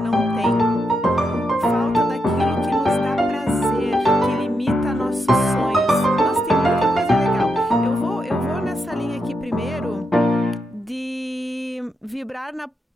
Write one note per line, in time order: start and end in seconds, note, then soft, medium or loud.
0.13 0.36 A1 medium
0.13 0.36 A2 medium
0.13 0.42 G4 medium
0.13 0.37 G5 medium
0.44 0.70 A#1 medium
0.44 0.70 A#2 medium
0.44 0.59 A#4 medium
0.44 0.59 A#5 medium
0.60 0.88 A4 medium
0.60 0.88 A5 medium
0.74 0.91 F3 medium
0.74 0.91 A#3 medium
0.74 0.92 D4 medium
0.90 1.04 A#4 medium
0.90 1.05 A#5 medium
1.04 1.30 F1 medium
1.04 1.30 F2 medium
1.04 1.19 C5 medium
1.04 1.19 C6 medium
1.18 1.48 D5 medium
1.18 1.48 D6 loud
1.33 1.50 F3 soft
1.33 1.50 A#3 medium
1.33 1.51 D4 medium
1.49 1.65 C5 medium
1.49 1.65 C6 medium
1.63 1.90 A#1 medium
1.63 1.90 A#2 medium
1.63 1.93 A#4 medium
1.63 1.93 F5 medium
1.63 1.88 A#5 medium
1.95 2.12 F3 medium
1.95 2.12 A#3 medium
1.95 2.12 D4 medium
1.95 2.38 A4 medium
1.95 2.32 A5 loud
2.24 2.51 F1 medium
2.24 2.51 F2 medium
2.40 2.69 G4 medium
2.40 2.69 G5 medium
2.56 2.73 F3 medium
2.56 2.72 A#3 medium
2.56 2.73 D4 medium
2.72 2.87 A4 medium
2.72 2.87 A5 medium
2.85 3.12 G1 medium
2.85 3.12 G2 loud
2.85 3.15 G4 medium
2.85 3.15 D5 medium
2.85 3.10 G5 medium
3.17 3.34 G3 medium
3.17 3.34 B3 medium
3.17 3.35 D4 medium
3.17 3.60 F4 medium
3.17 3.60 F5 loud
3.47 3.72 D2 medium
3.47 3.73 D3 medium
3.62 3.91 A4 medium
3.62 3.86 A5 medium
3.77 3.94 G3 medium
3.77 3.94 B3 medium
3.77 3.94 D4 medium
3.93 4.07 G4 medium
3.93 4.08 G5 medium
4.05 4.32 G1 medium
4.05 4.32 G2 loud
4.05 4.21 A4 medium
4.05 4.22 A5 loud
4.22 4.37 B4 medium
4.22 4.37 B5 loud
4.36 4.53 G3 medium
4.36 4.53 B3 medium
4.36 4.54 D4 medium
4.67 4.93 D2 medium
4.67 4.93 D3 medium
4.99 5.15 G3 medium
4.99 5.16 B3 medium
4.99 5.16 D4 medium
5.28 5.54 C2 loud
5.28 5.54 C3 loud
5.28 5.71 C5 medium
5.28 5.71 G5 medium
5.28 5.71 C6 loud
5.58 5.75 G3 medium
5.58 5.75 C4 medium
5.58 5.75 D#4 medium
5.75 5.89 D#5 medium
5.75 5.89 D#6 loud
5.88 6.14 G1 loud
5.88 6.14 G2 medium
5.88 6.03 D5 loud
5.88 6.04 D6 loud
6.04 6.19 C5 medium
6.04 6.19 C6 loud
6.18 6.35 G3 medium
6.18 6.36 C4 medium
6.18 6.36 D#4 medium
6.18 6.33 A4 medium
6.18 6.34 A5 loud
6.36 6.49 A#4 medium
6.36 6.50 A#5 medium
6.50 6.75 F1 medium
6.50 6.75 F2 loud
6.50 6.64 A4 medium
6.50 6.65 A5 loud
6.65 6.79 F4 medium
6.65 6.80 F5 loud
6.81 6.97 F3 medium
6.81 6.98 C4 medium
6.81 6.98 D#4 medium
6.81 6.95 A4 medium
6.81 6.95 A5 loud
6.96 7.10 F4 medium
6.96 7.11 F5 loud
7.09 7.35 C2 medium
7.09 7.35 C3 medium
7.09 7.24 G4 medium
7.09 7.25 G5 loud
7.26 7.40 A4 medium
7.26 7.40 A5 medium
7.40 7.57 F3 medium
7.40 7.57 C4 medium
7.40 7.57 D#4 medium
7.40 7.55 G4 medium
7.40 7.55 G5 medium
7.56 7.70 A4 medium
7.56 7.71 A5 medium
7.70 7.96 A#1 medium
7.70 7.96 A#2 medium
7.70 9.50 A#4 medium
7.70 9.50 F5 medium
7.70 9.49 A#5 medium
8.01 8.18 F3 soft
8.01 8.18 A#3 medium
8.01 8.18 D4 medium
8.30 8.57 F1 medium
8.30 8.57 F2 medium
8.62 8.79 F3 soft
8.62 8.79 A#3 soft
8.62 8.79 D4 medium
8.91 9.17 A#1 medium
8.91 9.18 A#2 medium
9.21 9.39 F3 soft
9.21 9.39 A#3 soft
9.21 9.39 D4 medium
9.52 9.78 F1 medium
9.52 9.78 F2 medium
9.82 9.99 F3 soft
9.82 9.99 A#3 soft
9.82 10.00 D4 medium
10.12 10.47 A#2 loud
10.12 10.47 F3 medium
10.12 10.47 D4 medium
10.12 10.47 F4 medium
10.12 10.47 A#4 medium
10.12 10.48 D5 medium